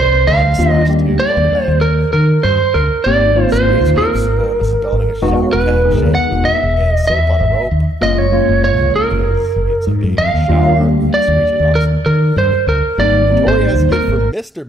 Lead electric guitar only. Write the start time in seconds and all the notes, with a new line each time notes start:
Already playing: C5
0.27 F5
0.71 D#5
1.19 D5
1.64 C5
1.81 A#4
2.13 A#4
2.43 C5
2.74 A#4
3.04 D5
3.52 C5
3.98 A#4
5.53 B4
5.94 A#4
6.15 F#5
6.45 E5
6.91 D#5
7.07 E5
8.03 D#5
8.18 C#5
8.64 C#5
8.96 A#4
10.18 F5
11.14 D5
11.75 A#4
12.06 A#4
12.38 C5
12.69 A#4
13.00 D5
13.48 C5
13.92 A#4